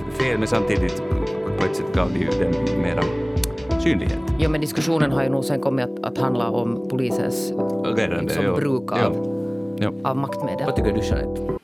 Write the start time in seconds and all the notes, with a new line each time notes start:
Already playing: E1 D3 G3 E4 G4
0.20 cross-stick, closed hi-hat
0.52 G3 D4 F#4 B4, closed hi-hat
0.75 F#1, kick, closed hi-hat
0.89 closed hi-hat
1.12 kick
1.22 A4
1.27 closed hi-hat
1.47 G1
1.58 G4, cross-stick, closed hi-hat
1.94 A1 C3 G3 B3 C4 D4 B4, kick, open hi-hat
2.28 A1 B4, closed hi-hat
2.53 closed hi-hat
2.67 closed hi-hat
2.98 A4, cross-stick
3.03 closed hi-hat
3.36 kick, closed hi-hat
3.58 B1, closed hi-hat
3.69 D2 F#3 C4 E4, kick, closed hi-hat
4.06 kick, closed hi-hat
4.29 C2, kick
4.42 kick, closed hi-hat
4.76 snare, closed hi-hat
5.00 B1, snare
5.11 G3 D4 E4 F#4 B4
6.17 F#3 D4 E4 F#4 B4
6.23 G3
7.10 G3 D4 E4 F#4 B4
7.57 A2 G3 C4 D4 E4 B4
9.01 A2 G3 C4 D4 E4 B4
10.29 D5 B5
10.42 C5 A5
10.64 B4 G5
10.77 E1 G3 D4 E4 F#4 A#4, kick, closed hi-hat
10.86 B4
11.11 kick, closed hi-hat
11.49 cross-stick, closed hi-hat